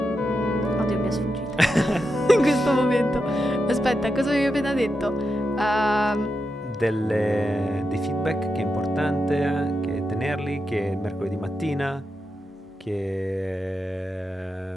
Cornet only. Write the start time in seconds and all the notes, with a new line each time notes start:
Already playing: C#5
0.17 B4
0.65 D5
1.61 C#5
2.14 B4
3.21 D5
3.77 C#5
4.95 B4
7.01 F#4